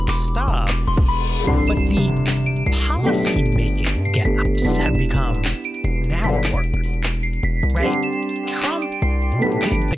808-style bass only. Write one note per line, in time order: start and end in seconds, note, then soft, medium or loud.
0.08 0.39 E1 loud
0.38 0.47 G1 medium
0.48 0.86 E1 loud
0.88 1.45 E1 loud
1.47 1.76 C2 loud
1.77 1.96 C2 loud
1.97 2.64 C3 loud
2.66 2.98 C2 loud
2.96 3.06 C3 loud
3.36 3.55 G1 loud
3.56 3.97 G1 loud
3.95 4.24 G2 loud
4.25 4.44 G1 loud
4.45 4.64 G1 loud
4.65 4.86 E1 loud
4.85 4.94 B1 loud
4.95 5.14 E1 loud
5.15 5.36 E1 loud
5.35 5.46 D1 loud
5.44 5.54 E1 loud
5.84 6.25 E1 loud
6.24 6.52 G1 loud
6.54 6.73 E1 loud
6.74 7.40 E1 loud
7.43 7.62 E1 loud
7.63 7.83 C2 loud
9.02 9.33 C2 loud
9.32 9.41 C3 loud
9.72 9.91 G1 loud